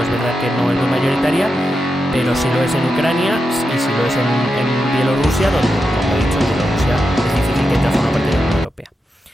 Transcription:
Already playing: distorted electric guitar F#2
0.00 distorted electric guitar C#3 F#3
0.18 distorted electric guitar F#2 C#3 F#3
0.58 distorted electric guitar F#2 C#3 F#3
0.77 distorted electric guitar C#3 F#3
0.97 distorted electric guitar F#2 C#3 F#3
1.16 distorted electric guitar C#3 F#3
1.36 distorted electric guitar F#2 C#3 F#3
1.54 distorted electric guitar C#3 F#3
1.73 distorted electric guitar F#2 C#3 F#3
2.13 distorted electric guitar E2 B2 E3
2.33 distorted electric guitar B2 E3
2.52 distorted electric guitar E2 B2 E3
2.72 distorted electric guitar B2 E3
2.90 distorted electric guitar E2 B2 E3
3.09 distorted electric guitar B2 E3
3.29 distorted electric guitar E2 B2 E3
3.67 distorted electric guitar C#3 G#3 C#4
3.88 distorted electric guitar G#3 C#4
4.07 distorted electric guitar C#3 G#3 C#4
4.27 distorted electric guitar G#3 C#4
4.45 distorted electric guitar C#3 G#3 C#4
4.65 distorted electric guitar G#3 C#4
4.83 distorted electric guitar C#3 G#3 C#4
5.23 fingered electric bass F#1, distorted electric guitar F#2 C#3 F#3, kick, crash
5.43 distorted electric guitar C#3 F#3, kick, ride
5.63 fingered electric bass A1, distorted electric guitar F#2 C#3 F#3, snare, ride
5.82 fingered electric bass A1, distorted electric guitar C#3 F#3, kick, snare, ride
6.01 fingered electric bass E1, distorted electric guitar F#2 C#3 F#3, ride
6.21 distorted electric guitar C#3 F#3, kick, ride
6.40 fingered electric bass F#1, distorted electric guitar F#2 C#3 F#3, snare, ride
6.58 fingered electric bass A1, ride
6.78 fingered electric bass F#1, distorted electric guitar F#2 C#3 F#3, kick, ride
6.96 distorted electric guitar C#3 F#3, kick, ride
7.15 fingered electric bass A1, distorted electric guitar F#2 C#3 F#3, snare, ride
7.35 distorted electric guitar C#3 F#3, kick, ride
7.53 fingered electric bass C#2, distorted electric guitar F#2 C#3 F#3, ride
7.73 distorted electric guitar C#3 F#3, kick, ride
7.94 fingered electric bass D2, distorted electric guitar F#2 C#3 F#3, snare, ride
8.14 ride
8.29 fingered electric bass E1, distorted electric guitar E2 B2 E3, kick, ride
8.49 distorted electric guitar B2 E3, kick, ride

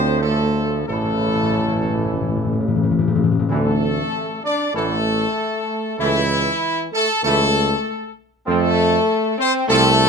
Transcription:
Already playing: tuba D2, trombone section A2 F3, french horn section C4, trumpet section C5
0.22 french horn section A3, trumpet section A4
0.87 tuba A1, timpani A2, trombone section C#3 E3, french horn section A3, trumpet section A4
0.96 timpani A2
1.04 timpani A2
1.19 timpani A2
1.28 timpani A2
1.36 timpani A2
1.43 timpani A2
1.51 timpani A2
1.59 timpani A2
1.68 timpani A2
1.75 timpani A2
1.82 timpani A2
1.90 timpani A2
1.98 timpani A2
2.06 timpani A2
2.13 timpani A2
2.21 timpani A2
2.29 timpani A2
2.37 timpani A2
2.45 timpani A2
2.53 timpani A2
2.61 timpani A2
2.68 timpani A2
2.76 timpani A2
2.83 timpani A2
2.91 timpani A2
2.99 timpani A2
3.08 timpani A2
3.15 timpani A2
3.24 timpani A2
3.32 timpani A2
3.39 timpani A2
3.48 tuba D2, trombone section D3 E3, timpani D3, french horn section A3, trumpet section A4
4.44 french horn section D4, trumpet section D5
4.73 tuba A1, trombone section D3 E3, french horn section A3, trumpet section A4
5.97 tuba C#2, french horn section E3, trombone section E3 A3, trumpet section E4
6.92 french horn section A3, trumpet section A4
7.22 tuba C#2, trombone section E3 A3, french horn section A3, trumpet section A4
8.46 tuba F2, trombone section F3 C4, french horn section A3, trumpet section A4
9.38 french horn section C4, trumpet section C5
9.68 tuba C2, trombone section F3 C4, french horn section A3, trumpet section A4

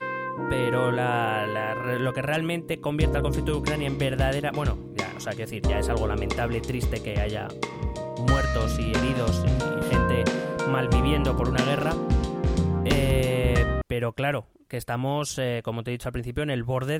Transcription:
Already playing: tine electric piano C3 G3 C4 D#4 F4 A#4, muted trumpet C5
0.36 tine electric piano C3 G3 D4 D#4 F4 A#4, muted trumpet A#4
1.04 muted trumpet C5
3.00 fingered electric bass C2, tine electric piano C3 G3 D4 D#4 F4 A#4, kick, closed hi-hat
3.34 closed hi-hat
3.54 closed hi-hat
3.66 cross-stick, closed hi-hat
3.88 cross-stick
4.00 closed hi-hat
4.19 kick, cross-stick, closed hi-hat
4.32 closed hi-hat
4.54 cross-stick
4.65 kick, closed hi-hat
4.99 cross-stick, closed hi-hat
5.32 closed hi-hat
5.63 fingered electric bass C2, tine electric piano C3 G3 D#4 F4 G#4 D5, kick, closed hi-hat
5.74 tine electric piano A#4
5.97 closed hi-hat
6.17 closed hi-hat
6.30 cross-stick, closed hi-hat
6.52 cross-stick
6.64 closed hi-hat
6.83 kick, cross-stick, closed hi-hat
6.96 closed hi-hat
7.16 kick, cross-stick
7.29 closed hi-hat
7.50 closed hi-hat
7.63 tine electric piano A#5, cross-stick, closed hi-hat
7.83 kick
7.96 tine electric piano D#5, closed hi-hat
8.17 closed hi-hat
8.28 fingered electric bass C2, analog synth pad F3 A#3 C4 F4, tine electric piano D#5, kick, closed hi-hat, crash
8.61 tine electric piano D3 D#3 F3 A#3, closed hi-hat
8.81 closed hi-hat
8.94 tine electric piano C5, snare, closed hi-hat
9.16 snare
9.27 fingered electric bass F2, closed hi-hat
9.47 fingered electric bass C3, kick, snare, closed hi-hat
9.60 tine electric piano D#3 F3 A#3 D4 A#4, closed hi-hat
9.81 muted fingered electric bass stroke, snare
9.93 fingered electric bass F2, tine electric piano C5, kick, closed hi-hat
10.26 snare, closed hi-hat
10.59 tine electric piano A#4, closed hi-hat
10.92 fingered electric bass C2, tine electric piano D#3 F3 A#3 D4 G4, kick, closed hi-hat
11.25 closed hi-hat
11.45 closed hi-hat
11.58 tine electric piano G4, snare, closed hi-hat
11.80 snare
11.91 muted fingered electric bass stroke, closed hi-hat
12.10 fingered electric bass C2, kick, snare, closed hi-hat
12.24 closed hi-hat
12.44 muted fingered electric bass stroke, kick, snare
12.57 fingered electric bass F2, closed hi-hat
12.90 fingered electric bass F1, snare, closed hi-hat
13.10 kick
13.23 closed hi-hat
13.43 fingered electric bass C#2
13.55 fingered electric bass C2, analog synth pad G4, tine electric piano D#5, kick, closed hi-hat

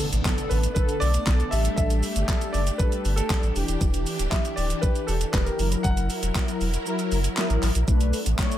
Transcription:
Already playing: string machine A3 B3 D4, impact
0.00 open hi-hat, shaker
0.13 sub bass A1, closed hi-hat, shaker
0.25 analog polysynth D3 B3 A4, kick, snare, clap, shaker
0.38 closed hi-hat, shaker
0.49 sub bass A1, grand piano B4, open hi-hat, shaker
0.63 closed hi-hat, shaker
0.75 analog polysynth D3 B3 A4, grand piano B4, kick, shaker
0.89 closed hi-hat, shaker
1.00 sub bass B1, grand piano D5, open hi-hat, shaker
1.14 closed hi-hat, shaker
1.27 sub bass B1, analog polysynth D3 B3 A4, kick, snare, clap, shaker
1.40 closed hi-hat, shaker
1.51 sub bass A1, analog polysynth G3 D4 A4, string machine D4 G4, grand piano E5, open hi-hat, shaker
1.65 closed hi-hat, shaker
1.76 sub bass A1, grand piano E5, kick, shaker
1.90 closed hi-hat, shaker
2.03 open hi-hat, shaker
2.16 sub bass G1, closed hi-hat, shaker
2.28 analog polysynth G3 D4 A4, kick, snare, clap, shaker
2.41 closed hi-hat, shaker
2.53 sub bass F#1, grand piano D5, open hi-hat, shaker
2.67 closed hi-hat, shaker
2.78 analog polysynth G3 D4 A4, grand piano B4, kick, shaker
2.92 closed hi-hat, shaker
3.05 sub bass G1, open hi-hat, shaker
3.16 grand piano A4, closed hi-hat, shaker
3.30 analog polysynth G3 D4 A4, kick, snare, clap, shaker
3.43 sub bass A1, closed hi-hat, shaker
3.55 sub bass E1, analog polysynth E3 D4 G4, string machine E3, open hi-hat, shaker
3.68 sub bass D#1, closed hi-hat, shaker
3.81 sub bass E1, kick, shaker
3.94 closed hi-hat, shaker
4.06 open hi-hat, shaker
4.19 sub bass D1, closed hi-hat, shaker
4.30 analog polysynth E3 D4 G4, grand piano E5, kick, snare, clap, shaker
4.45 closed hi-hat, shaker
4.56 sub bass D1, grand piano D5, open hi-hat, shaker
4.70 closed hi-hat, shaker
4.81 analog polysynth E3 D4 G4, grand piano B4, kick, shaker
4.95 closed hi-hat, shaker
5.07 sub bass E1, grand piano A4, open hi-hat, shaker
5.21 closed hi-hat, shaker
5.32 sub bass E1, analog polysynth E3 D4 G4, grand piano B4, kick, snare, clap, shaker
5.45 grand piano A#4, closed hi-hat, shaker
5.59 sub bass F#1, analog polysynth F#3 E4 A#4, string machine F#3 E4 A#4, open hi-hat, shaker
5.72 closed hi-hat, shaker
5.83 sub bass F#1, grand piano F#5, kick, shaker
5.97 closed hi-hat, shaker
6.10 open hi-hat, shaker
6.23 sub bass E1, closed hi-hat, shaker
6.35 analog polysynth F#3 E4 A#4, kick, snare, clap, shaker
6.48 closed hi-hat, shaker
6.61 sub bass E1, open hi-hat, shaker
6.74 closed hi-hat, shaker
6.86 analog polysynth F#3 E4 A#4, shaker
6.99 closed hi-hat, shaker
7.12 sub bass F#1, open hi-hat, shaker
7.24 closed hi-hat, shaker
7.37 analog polysynth F#3 E4 A#4, snare, clap, shaker
7.50 sub bass A1, closed hi-hat, shaker
7.63 sub bass A1, clap, open hi-hat, shaker
7.75 sub bass A#1, closed hi-hat, shaker
7.88 sub bass B1, analog polysynth A3 D4 B4, string machine A3 B3 D4, kick, shaker
8.01 closed hi-hat, shaker
8.13 open hi-hat, shaker
8.26 sub bass A1, closed hi-hat, shaker
8.39 analog polysynth A3 D4 C#5, kick, snare, clap, shaker
8.52 closed hi-hat, shaker

